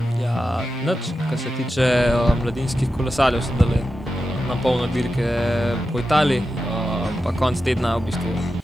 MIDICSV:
0, 0, Header, 1, 7, 480
1, 0, Start_track
1, 0, Key_signature, -3, "minor"
1, 0, Tempo, 598205
1, 1439, Time_signature, 4, 2, 24, 8
1, 6904, End_track
2, 0, Start_track
2, 0, Title_t, "Distorted electric guitar"
2, 0, Program_c, 0, 30
2, 0, Note_on_c, 0, 46, 109
2, 276, Note_off_c, 0, 46, 0
2, 285, Note_on_c, 0, 41, 77
2, 438, Note_off_c, 0, 41, 0
2, 469, Note_on_c, 0, 48, 109
2, 756, Note_off_c, 0, 48, 0
2, 767, Note_on_c, 0, 46, 102
2, 857, Note_off_c, 0, 46, 0
2, 947, Note_on_c, 0, 39, 108
2, 1090, Note_off_c, 0, 39, 0
2, 1097, Note_on_c, 0, 48, 97
2, 1335, Note_off_c, 0, 48, 0
2, 1343, Note_on_c, 0, 41, 76
2, 1438, Note_off_c, 0, 41, 0
2, 1442, Note_on_c, 0, 36, 121
2, 1821, Note_off_c, 0, 36, 0
2, 1826, Note_on_c, 0, 39, 99
2, 1915, Note_off_c, 0, 39, 0
2, 1930, Note_on_c, 0, 36, 80
2, 2063, Note_off_c, 0, 36, 0
2, 2073, Note_on_c, 0, 36, 70
2, 2210, Note_off_c, 0, 36, 0
2, 2220, Note_on_c, 0, 36, 79
2, 2367, Note_off_c, 0, 36, 0
2, 2406, Note_on_c, 0, 36, 74
2, 2636, Note_off_c, 0, 36, 0
2, 2690, Note_on_c, 0, 36, 114
2, 3016, Note_off_c, 0, 36, 0
2, 3025, Note_on_c, 0, 36, 69
2, 3227, Note_off_c, 0, 36, 0
2, 3263, Note_on_c, 0, 42, 111
2, 3495, Note_off_c, 0, 42, 0
2, 3507, Note_on_c, 0, 36, 102
2, 3740, Note_off_c, 0, 36, 0
2, 3749, Note_on_c, 0, 41, 105
2, 4123, Note_off_c, 0, 41, 0
2, 4128, Note_on_c, 0, 36, 83
2, 4280, Note_off_c, 0, 36, 0
2, 4311, Note_on_c, 0, 43, 113
2, 4597, Note_off_c, 0, 43, 0
2, 4601, Note_on_c, 0, 41, 117
2, 4692, Note_off_c, 0, 41, 0
2, 4787, Note_on_c, 0, 46, 105
2, 4929, Note_off_c, 0, 46, 0
2, 4934, Note_on_c, 0, 43, 98
2, 5173, Note_off_c, 0, 43, 0
2, 5180, Note_on_c, 0, 36, 79
2, 5269, Note_off_c, 0, 36, 0
2, 5272, Note_on_c, 0, 41, 118
2, 5654, Note_off_c, 0, 41, 0
2, 5661, Note_on_c, 0, 44, 100
2, 5751, Note_off_c, 0, 44, 0
2, 5758, Note_on_c, 0, 41, 76
2, 5897, Note_off_c, 0, 41, 0
2, 5907, Note_on_c, 0, 41, 73
2, 6037, Note_off_c, 0, 41, 0
2, 6047, Note_on_c, 0, 41, 74
2, 6198, Note_off_c, 0, 41, 0
2, 6232, Note_on_c, 0, 41, 78
2, 6466, Note_off_c, 0, 41, 0
2, 6519, Note_on_c, 0, 41, 112
2, 6846, Note_off_c, 0, 41, 0
2, 6856, Note_on_c, 0, 41, 75
2, 6904, Note_off_c, 0, 41, 0
2, 6904, End_track
3, 0, Start_track
3, 0, Title_t, "Fingered electric bass"
3, 0, Program_c, 1, 33
3, 1437, Note_on_c, 1, 24, 94
3, 1797, Note_off_c, 1, 24, 0
3, 1827, Note_on_c, 1, 27, 89
3, 1914, Note_off_c, 1, 27, 0
3, 1918, Note_on_c, 1, 24, 76
3, 2054, Note_off_c, 1, 24, 0
3, 2061, Note_on_c, 1, 24, 89
3, 2193, Note_off_c, 1, 24, 0
3, 2198, Note_on_c, 1, 24, 81
3, 2380, Note_off_c, 1, 24, 0
3, 2395, Note_on_c, 1, 24, 81
3, 2668, Note_off_c, 1, 24, 0
3, 2686, Note_on_c, 1, 24, 107
3, 2999, Note_off_c, 1, 24, 0
3, 3026, Note_on_c, 1, 24, 86
3, 3249, Note_off_c, 1, 24, 0
3, 3259, Note_on_c, 1, 30, 94
3, 3485, Note_off_c, 1, 30, 0
3, 3496, Note_on_c, 1, 24, 98
3, 3723, Note_off_c, 1, 24, 0
3, 3731, Note_on_c, 1, 29, 101
3, 4095, Note_off_c, 1, 29, 0
3, 4123, Note_on_c, 1, 24, 87
3, 4302, Note_off_c, 1, 24, 0
3, 4307, Note_on_c, 1, 31, 104
3, 4583, Note_off_c, 1, 31, 0
3, 4601, Note_on_c, 1, 29, 102
3, 4693, Note_off_c, 1, 29, 0
3, 4800, Note_on_c, 1, 34, 111
3, 4931, Note_off_c, 1, 34, 0
3, 4936, Note_on_c, 1, 31, 105
3, 5162, Note_off_c, 1, 31, 0
3, 5182, Note_on_c, 1, 24, 80
3, 5264, Note_off_c, 1, 24, 0
3, 5269, Note_on_c, 1, 29, 92
3, 5631, Note_off_c, 1, 29, 0
3, 5653, Note_on_c, 1, 32, 93
3, 5745, Note_off_c, 1, 32, 0
3, 5754, Note_on_c, 1, 29, 79
3, 5891, Note_off_c, 1, 29, 0
3, 5896, Note_on_c, 1, 29, 90
3, 6034, Note_off_c, 1, 29, 0
3, 6044, Note_on_c, 1, 29, 81
3, 6221, Note_off_c, 1, 29, 0
3, 6229, Note_on_c, 1, 29, 87
3, 6502, Note_off_c, 1, 29, 0
3, 6521, Note_on_c, 1, 29, 96
3, 6835, Note_off_c, 1, 29, 0
3, 6859, Note_on_c, 1, 29, 84
3, 6904, Note_off_c, 1, 29, 0
3, 6904, End_track
4, 0, Start_track
4, 0, Title_t, "Cajon"
4, 1440, Note_on_c, 9, 36, 104
4, 1520, Note_off_c, 9, 36, 0
4, 1826, Note_on_c, 9, 36, 114
4, 1906, Note_off_c, 9, 36, 0
4, 1929, Note_on_c, 9, 38, 117
4, 2010, Note_off_c, 9, 38, 0
4, 2399, Note_on_c, 9, 36, 96
4, 2480, Note_off_c, 9, 36, 0
4, 2690, Note_on_c, 9, 36, 106
4, 2770, Note_off_c, 9, 36, 0
4, 2887, Note_on_c, 9, 38, 118
4, 2967, Note_off_c, 9, 38, 0
4, 3261, Note_on_c, 9, 36, 110
4, 3341, Note_off_c, 9, 36, 0
4, 3355, Note_on_c, 9, 36, 98
4, 3435, Note_off_c, 9, 36, 0
4, 3500, Note_on_c, 9, 36, 92
4, 3580, Note_off_c, 9, 36, 0
4, 3843, Note_on_c, 9, 38, 113
4, 3923, Note_off_c, 9, 38, 0
4, 4311, Note_on_c, 9, 36, 116
4, 4391, Note_off_c, 9, 36, 0
4, 4601, Note_on_c, 9, 36, 111
4, 4681, Note_off_c, 9, 36, 0
4, 4795, Note_on_c, 9, 38, 112
4, 4875, Note_off_c, 9, 38, 0
4, 4935, Note_on_c, 9, 36, 106
4, 5016, Note_off_c, 9, 36, 0
4, 5271, Note_on_c, 9, 36, 111
4, 5351, Note_off_c, 9, 36, 0
4, 5656, Note_on_c, 9, 36, 121
4, 5737, Note_off_c, 9, 36, 0
4, 5756, Note_on_c, 9, 38, 112
4, 5837, Note_off_c, 9, 38, 0
4, 6231, Note_on_c, 9, 36, 98
4, 6312, Note_off_c, 9, 36, 0
4, 6523, Note_on_c, 9, 36, 104
4, 6603, Note_off_c, 9, 36, 0
4, 6716, Note_on_c, 9, 38, 110
4, 6796, Note_off_c, 9, 38, 0
4, 6904, End_track
5, 0, Start_track
5, 0, Title_t, "Muted distorted electric guitar strokes"
5, 860, Note_on_c, 9, 29, 62
5, 941, Note_off_c, 9, 29, 0
5, 4695, Note_on_c, 9, 29, 61
5, 4775, Note_off_c, 9, 29, 0
5, 6904, End_track
6, 0, Start_track
6, 0, Title_t, "Muted fingered electric bass strokes"
6, 4702, Note_on_c, 9, 29, 45
6, 4782, Note_off_c, 9, 29, 0
6, 6904, End_track
7, 0, Start_track
7, 0, Title_t, "Muted overdriven electric guitar strokes"
7, 867, Note_on_c, 9, 29, 55
7, 948, Note_off_c, 9, 29, 0
7, 4708, Note_on_c, 9, 29, 59
7, 4788, Note_off_c, 9, 29, 0
7, 6904, End_track
0, 0, End_of_file